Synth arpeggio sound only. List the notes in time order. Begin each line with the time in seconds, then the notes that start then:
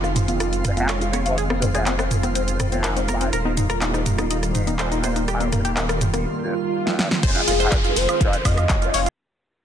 0.04 F4
0.28 F4
0.40 F4
0.65 F4
0.77 F4
0.89 C#5
1.01 F4
1.13 C#5
1.26 F4
1.38 G#4
1.50 C4
1.62 C4
1.75 G#4
1.87 C4
1.99 C4
2.23 C4
2.35 C4
2.60 C4
2.72 C4
2.84 A#4
2.96 C4
3.09 A#4
3.21 C4
3.33 A#4
3.45 D#4
3.57 D#4
3.70 A#4
3.82 D#4
3.94 D#4
4.18 D#4
4.30 D#4
4.55 D#4
4.67 D#4
4.79 C5
4.92 D#4
5.04 C5
5.16 D#4
5.28 G4
5.40 A#3
5.52 A#3
5.65 G4
5.77 A#3
5.89 A#3
6.13 A#3
7.23 C5
7.36 F4
7.48 F4
7.60 C5
7.72 F4
7.84 F4
8.09 F4
8.21 F4
8.45 F4
8.58 F4
8.70 C#5
8.82 F4
8.94 C#5